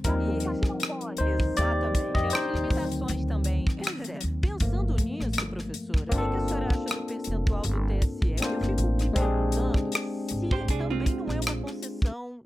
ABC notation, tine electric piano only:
X:1
M:4/4
L:1/16
Q:"Swing 16ths" 1/4=79
K:Gm
V:1 name="Tine electric piano"
[EB]6 [Ec]2 [Gd]3 [Ge] [Ec]3 z | z16 | [B,CDFA]12 [A,B,CDFc]4 | [_A,CDG_A]16 |]
V:2 name="Tine electric piano" clef=bass
[F,G,C]6 z8 [E,^F,C]2- | [E,^F,C]4 z4 [=F,A,B,]6 z2 | z16 | z16 |]